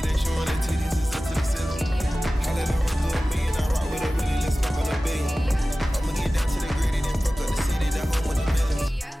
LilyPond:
<<
  \new Staff \with { instrumentName = "Supersaw synth" } { \time 4/4 \key d \mixolydian \tempo 4 = 135 b''8 b''8. g''8 g''4 e''8 d''8. | fis''4 a''8. g''8 a''8. b''8. a''16~ | a''8 a''8. fis''8 fis''4 e''8 d''8. | g''4 b''8. a''8 b''8. b''8. b''16~ |
b''8 b''8. g''8 g''4 e''8 d''8. | }
  \new Staff \with { instrumentName = "Synth pluck" } { \time 4/4 \key d \mixolydian b''16 g''16 e'16 b'16 e'16 e''16 e'16 g''16 e'16 b'16 e'16 e''16 e'16 g''16 e'16 b'16 | d'16 fis'16 d'16 a'16 d'16 d''16 d'16 fis'16 d'16 a'16 d'16 d''16 d'16 fis'16 d'16 a'16 | e''16 d''16 d'16 fis'16 d'16 a'16 d'16 d''16 d'16 fis'16 d'16 a'16 d'16 d''16 d'16 fis'16 | d'16 b'16 d'16 d''16 d'16 g''16 d'16 b'16 d'16 d''16 d'16 g''16 d'16 b'16 d'16 d''16 |
b''16 g''16 d'16 b'16 d'16 d''16 d'16 g''16 d'16 b'16 d'16 d''16 d'16 g''16 d'16 b'16 | }
  \new Staff \with { instrumentName = "String section" } { \time 4/4 \key d \mixolydian <e g b g'>8 <e g b g'>8 r16 <e g b g'>8 <e g b g'>16 <e g b g'>8 <e g b g'>16 <e g b g'>16 <e g b g'>16 <e g b g'>8 r16 | <e a d' fis'>8 <e a d' fis'>8 r16 <e a d' fis'>8 <e a d' fis'>16 <e a d' fis'>8 <e a d' fis'>16 <e a d' fis'>16 <e a d' fis'>16 <e a d' fis'>8 r16 | <e a d' fis'>8 <e a d' fis'>8 r16 <e a d' fis'>8 <e a d' fis'>16 <e a d' fis'>8 <e a d' fis'>16 <e a d' fis'>16 <e a d' fis'>16 <e a d' fis'>8 r16 | <d g b g'>8 <d g b g'>8 r16 <d g b g'>8 <d g b g'>16 <d g b g'>8 <d g b g'>16 <d g b g'>16 <d g b g'>16 <d g b g'>8 r16 |
<d g b g'>8 <d g b g'>8 r16 <d g b g'>8 <d g b g'>16 <d g b g'>8 <d g b g'>16 <d g b g'>16 <d g b g'>16 <d g b g'>8 r16 | }
  \new Staff \with { instrumentName = "Analog synth bass" } { \clef bass \time 4/4 \key d \mixolydian r16 e,16 d,8 r8 e,8 r8 e,8 r8 e,8 | r16 d,16 c,8 r8 d,8 r8 d,8 r8 d,8 | r16 d,16 c,8 r8 d,8 r8 d,8 r8 d,8 | r16 g,,16 d,,8 r8 g,,8 r8 g,,8 r8 g,,8 |
r16 g,,16 d,,8 r8 g,,8 r8 g,,8 r8 g,,8 | }
  \new DrumStaff \with { instrumentName = "Drums" } \drummode { \time 4/4 <hh bd>16 ss16 hho16 <hh ss>16 <hc hh bd>8 hho16 hh16 <hh bd>8 <hho bd>16 hh16 <hc hh bd>8 hho16 hh16 | <hh bd>16 ss16 hho16 hh16 <hc hh bd>8 <hho ss>16 hh16 <hh bd>16 ss16 hho16 hh16 <hc hh bd>8 hho16 hh16 | <hh bd>16 ss16 hho16 <hh ss>16 <hc hh bd>8 hho16 hh16 <hh bd>8 <hho bd>16 hh16 <hc hh bd>8 hho16 hh16 | <hh bd>16 ss16 hho16 hh16 <hc hh bd>8 hho16 hh16 <hh bd>16 ss16 hho16 hh16 <hc hh bd>8 hho16 hh16 |
<hh bd>16 ss16 hho16 <hh ss>16 <hc hh bd>8 <hho ss>16 hh16 <hh bd>8 <hho bd>16 hh16 <hc hh bd>8 hho16 hh16 | }
>>